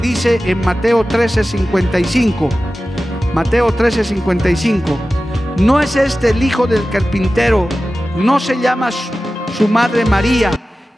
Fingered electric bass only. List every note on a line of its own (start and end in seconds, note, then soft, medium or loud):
0.00 0.12 F2 medium
0.16 0.36 F2 medium
0.41 0.60 G#1 medium
0.63 0.83 A#1 medium
1.00 1.09 A#1 medium
1.10 1.30 F2 medium
1.34 1.64 G#2 medium
1.80 2.01 A#1 medium
2.04 2.24 G#1 medium
2.27 2.48 F#1 medium
2.51 2.71 F#1 medium
2.86 2.97 F#1 medium
2.98 3.18 C#2 medium
3.22 3.42 A#1 medium
3.45 3.66 C2 medium
3.68 3.89 C#2 medium
3.93 4.13 C#2 medium
4.16 4.36 C#2 medium
4.40 4.60 D#2 medium
4.75 4.85 D#2 medium
4.87 5.08 A#1 medium
5.11 5.41 C#2 medium
5.58 5.82 D#2 medium
5.82 6.02 C2 medium
6.05 6.26 A#1 medium
6.29 6.49 F2 medium
6.64 6.74 F2 medium
6.75 6.96 C2 medium
7.00 7.20 G#1 medium
7.23 7.44 A#1 medium
7.47 7.67 C2 medium
7.70 7.94 C2 medium
7.94 8.14 D#2 medium
10.06 10.54 A#1 loud
10.53 10.56 F2 medium